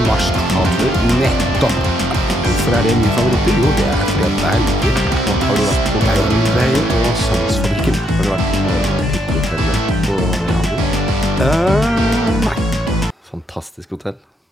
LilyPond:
<<
  \new Staff \with { instrumentName = "Overdriven electric guitar" } { \time 4/4 \key g \lydian \tempo 4 = 201 <f' f''>4 <a' a''>4 <g' g''>8. <f' f''>8. <c' c''>8 | <d' d''>8 <d' d''>8 <c' c''>2~ <c' c''>8 r8 | <g' g''>4 <fis' fis''>4 <e' e''>8. <fis' fis''>8. <g' g''>8~ | <g' g''>8 <b' b''>4. r2 |
<g' g''>4 <fis' fis''>4 <e' e''>8 <e' e''>4 <d' d''>8 | <cis' cis''>2. r4 | <cis' cis''>4. <e' e''>8 <g' g''>8. <fis' fis''>8. <e' e''>8~ | <e' e''>8. <d' d''>8. <cis' cis''>8 <d' d''>4 <d' d''>8 <e' e''>8~ |
<e' e''>8 <e' e''>8 <g' g''>8 <a' a''>4. <fis' fis''>8 <e' e''>8 | <cis' cis''>8 <d' d''>2~ <d' d''>8 <fis' fis''>8 <g' g''>8~ | <g' g''>8 <g' g''>8 <b' b''>8 <cis'' cis'''>4. <b' b''>8 <a' a''>8 | }
  \new Staff \with { instrumentName = "Distorted electric guitar" } { \clef bass \time 4/4 \key g \lydian <f, c f>4 <f, c f>4 <f, c f>4 <f, c f>4 | <f, c f>4 <f, c f>4 <f, c f>4 <f, c f>4 | <g, d g>4 <g, d g>4 <g, d g>4 <g, d g>4 | <g, d g>4 <g, d g>4 <g, d g>4 <g, d g>4 |
<c g c'>4 <c g c'>4 <c g c'>4 <c g c'>4 | <a, e a>4 <a, e a>4 <a, e a>4 <a, e a>4 | <a, e a>4 <a, e>8 r8 <a, e>8 r8 <a, e>8 r8 | <g, d g>4 <g, d g>4 <g, d>8 r8 <g, d>8 r8 |
<a, e a>4 <a, e>8 r8 <a, e>8 r8 <a, e>8 r8 | <g, d g>4 <g, d g>4 <g, d>8 r8 <g, d>8 r8 | <a, e a>4 <a, e>8 r8 <a, e>8 r8 <a, e>8 r8 | }
  \new Staff \with { instrumentName = "Overdriven electric guitar" } { \clef bass \time 4/4 \key g \lydian <f, c f>4 <f, c f>4 <f, c f>4 <f, c f>4 | <f, c f>4 <f, c f>4 <f, c f>4 <f, c f>4 | <g, d g>4 <g, d g>4 <g, d g>4 <g, d g>4 | <g, d g>4 <g, d g>4 <g, d g>4 <g, d g>4 |
<c g c'>4 <c g c'>4 <c g c'>4 <c g c'>4 | <a, e a>4 <a, e a>4 <a, e a>4 <a, e a>4 | <a, e a>4 <a, e>8 r8 <a, e>8 r8 <a, e>8 r8 | <g, d g>4 <g, d g>4 <g, d>8 r8 <g, d>8 r8 |
<a, e a>4 <a, e>8 r8 <a, e>8 r8 <a, e>8 r8 | <g, d g>4 <g, d g>4 <g, d>8 r8 <g, d>8 r8 | <a, e a>4 <a, e>8 r8 <a, e>8 r8 <a, e>8 r8 | }
  \new Staff \with { instrumentName = "Picked electric bass" } { \clef bass \time 4/4 \key g \lydian f,,8 f,,8 f,,8 f,,8 f,8 f,,8 f,,8 f,,8 | f,,8 f,,8 f,,8 f,,8 f,8 f,,8 f,,8 fis,,8 | g,,8 g,,8 g,,8 g,,8 g,8 g,,8 g,,8 g,,8 | g,,8 g,,8 g,,8 g,,8 g,8 g,,8 g,,8 g,,8 |
c,8 c,8 c,8 c,8 c8 c,8 c,8 c,8 | a,,8 a,,8 a,,8 a,,8 a,8 a,,8 a,,8 a,,8 | a,,8 a,,8 g,8 a,,8 a,,8 a,,8 a,,8 a,,8 | g,,8 g,,8 g,,8 g,,8 b,,8 g,,8 d,8 g,,8 |
a,,8 a,,8 g,8 a,,8 a,,8 a,,8 a,,8 fis,,8 | g,,8 g,,8 g,,8 g,,8 b,,8 g,,8 d,8 g,,8 | a,,8 a,,8 g,8 a,,8 a,,8 a,,8 a,,8 a,,8 | }
  \new DrumStaff \with { instrumentName = "Drums" } \drummode { \time 4/4 <bd cymr>8 sn16 bd16 <bd cymr>8 sn16 bd16 <bd cymr>8 sn8 <bd cymr>8 sn8 | <bd cymr>8 sn16 bd16 <bd cymr>8 sn16 bd16 <bd cymr>8 sn8 <bd cymr>8 sn8 | <cymc bd>8 sn16 bd16 <bd cymr>8 sn16 bd16 <bd cymr>8 sn8 <bd cymr>8 sn8 | <bd cymr>8 sn16 bd16 <bd cymr>8 sn16 bd16 <bd cymr>8 sn8 <bd cymr>8 sn8 |
<bd cymr>8 sn16 bd16 <bd cymr>8 sn16 bd16 <bd cymr>8 sn8 <bd cymr>8 sn8 | <bd cymr>8 sn16 bd16 <bd cymr>8 sn16 bd16 <bd cymr>8 sn8 <bd cymr>8 sn8 | <cymc bd>8 sn8 <cymc bd>8 sn8 <cymc bd>8 sn8 <cymc bd>8 sn8 | <cymc bd>8 sn8 <cymc bd>8 sn8 <cymc bd>8 sn8 <cymc bd>8 sn8 |
<cymc bd>8 sn8 <cymc bd>8 sn8 <cymc bd>8 sn8 <cymc bd>8 sn8 | <cymc bd>8 sn8 <cymc bd>8 sn8 <cymc bd>8 sn8 <cymc bd>8 sn8 | <cymc bd>8 sn8 <cymc bd>8 sn8 <cymc bd>8 sn8 <cymc bd>8 sn8 | }
>>